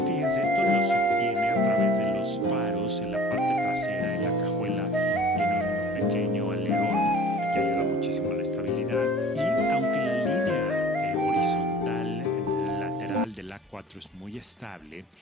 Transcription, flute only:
0.22 E5
0.44 F5
0.89 F5
1.35 F5
1.56 E5
3.13 D#5
3.38 G5
3.58 F5
3.83 D#5
4.93 D#5
5.16 F#5
5.38 F5
5.61 D#5
6.70 F5
6.94 G#5
7.14 G5
7.38 F5
8.92 C5
9.17 C#5
9.36 E5
9.61 F5
9.82 E5
10.06 D#5
10.26 C#5
10.50 C5
10.70 D#5
10.95 F5
11.16 G5

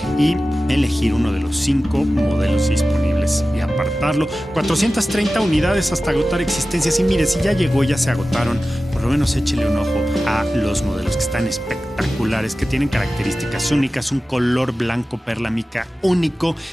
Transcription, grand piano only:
0.04 F#4
2.17 D5
2.48 C5
2.80 D5
3.68 C5
4.32 A4
4.62 G4
5.26 D5
5.57 C5
6.03 A#4
6.19 C5
6.49 A4
6.82 A#4
7.10 C5
7.35 D5
7.41 C#5
9.58 D5
9.87 C5
10.14 D5
11.05 C5
11.67 A4
11.99 G4

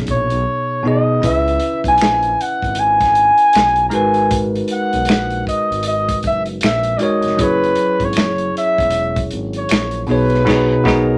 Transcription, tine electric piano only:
0.83 B2 B3 D#4 G#4
0.88 D#5
1.21 C#3 C#4 E4 B4
1.25 E5
3.90 G#3 D#4 F#4 A#4
3.95 B4
6.98 G#3 D#4 F#4 A#4
7.03 C#5
7.37 F#3 C#4 E4 G#4
7.42 C#5
10.07 B2 B3 D#4 G#4
10.11 C#5
10.45 B2 B3 D#4 G#4
10.84 B2 B3 D#4 G#4

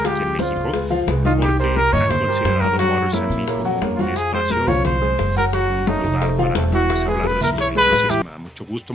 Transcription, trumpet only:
0.06 G4
0.40 F4
1.26 F4
1.43 G4
1.60 C5
1.77 A#4
1.93 C#5
2.10 C5
2.61 A#4
2.78 F#4
3.13 E4
3.96 F4
4.01 F#4
4.17 G#4
4.35 C5
4.52 A#4
4.68 C#5
4.86 C5
5.38 A#4
5.54 F#4
5.88 D#4
6.75 F#4
7.09 G#4
7.27 B4
7.43 A#4
7.61 C#5
7.77 B4
8.11 G4

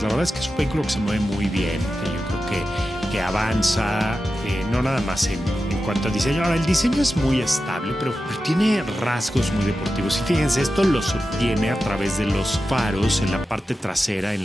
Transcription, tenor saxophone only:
Already playing: A#3
0.11 C4
1.82 D4
2.31 F4
3.29 E4
3.78 D4
4.02 A#3
5.72 C4
6.21 E4
7.19 D4
7.43 F#4
7.79 A4
8.16 G4
8.40 F#4
9.39 D4
9.88 E4
10.36 F4
10.61 G4
11.09 E4
11.58 C4
12.06 D4
12.31 E4
13.28 D4

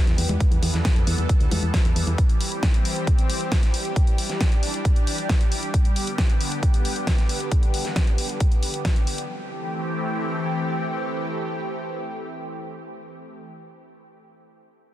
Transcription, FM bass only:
0.07 E2
0.18 E2
0.29 E2
0.51 E2
0.62 E2
0.74 E2
0.96 F2
1.07 E2
1.18 E2
1.40 D2
1.52 E2
1.63 E2
1.85 E2
1.96 E2
2.07 E2

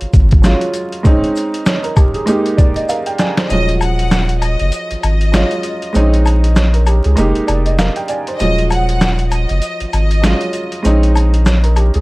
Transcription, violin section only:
3.51 D#5
3.82 F#5
4.41 D#5
5.02 D#5
8.39 D#5
8.72 F#5
9.31 D#5
9.91 D#5

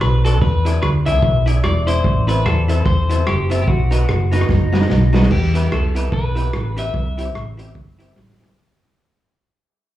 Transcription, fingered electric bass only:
0.02 B1
0.42 E2
0.83 D2
1.07 C2
1.23 B1
1.65 E1
2.05 A1
2.46 E2
2.86 E2
3.27 F#1
3.68 B1
4.09 F#1
4.49 F#1
4.91 B1
5.31 E2
5.72 C2
6.13 B1
6.54 A1
6.94 C2
7.36 A1
7.76 G1
8.17 A1
8.41 G1

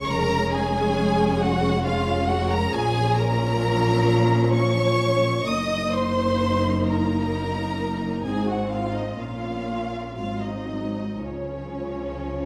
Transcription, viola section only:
0.10 G#3 C#4
1.84 G#3 C#4
2.73 F3 C#4
5.46 A#3 D#4
8.25 C4
9.20 A#3 C#4
10.18 F#3 C4
11.20 F3 C#4

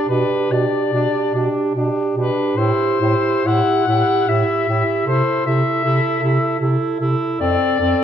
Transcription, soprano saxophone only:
0.09 B4
0.52 D5
2.15 B4
2.57 C5
3.47 F#5
4.29 E5
5.07 C5
5.46 E5
7.40 D5

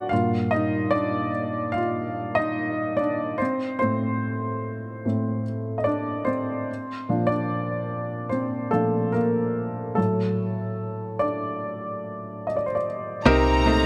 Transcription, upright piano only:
Already playing: D4 F#4 D5 F#5
0.09 G2 A#2 A#3 F4 F5
0.51 D#4 D#5
0.91 D5
0.95 D4
1.72 F4 F5
2.35 D#4 D#5
2.97 D4 D5
3.38 C5
3.42 C4
3.79 A2 A3 C4 C5
5.05 A2 A3 C4
5.78 D#5
5.84 D4 D5
6.25 C4 C5
7.09 A#2 F3 D4
7.27 D4 D5
8.29 C4 C5
8.71 A#2 F3 A3 D4 A4
9.12 A#3 A#4
9.95 A2 F#3 A3 A4
11.19 D4 D5
12.47 D#5
12.56 D5
12.66 C5
12.75 D5
13.25 C3 C4 D#4 G4 A#4
13.66 A3 C4 D#4 G4

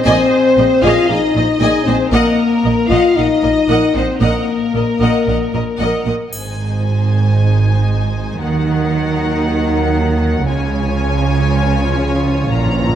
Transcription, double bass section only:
0.06 A#1
0.57 A#1
0.82 A#1
1.08 A#1
1.35 A#1
1.60 A#1
1.86 A#1
2.12 A#1
2.64 A#1
2.91 A#1
3.17 A#1
3.43 A#1
3.68 A#1
3.95 A#1
4.21 A#1
4.73 A#1
5.00 A#1
5.28 A#1
5.53 A#1
5.79 A#1
6.06 A#1
6.32 G#1
8.39 D#2
10.45 C#2
12.52 A#1

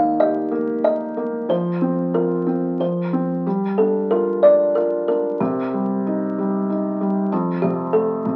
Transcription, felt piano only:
Already playing: D#3 A#3
0.20 G4
0.51 A#3
0.84 A#4
1.17 A#3
1.49 F3
1.82 C4
2.14 F4
2.47 C4
2.80 F3
3.13 C4
3.47 G3
3.80 D4
4.12 F4
4.44 D4
4.76 F4
5.08 D4
5.40 C3
5.74 G3
6.07 D#4
6.39 G3
6.70 D#4
7.01 G3
7.32 F2
7.64 C3
7.94 A3
8.26 C3

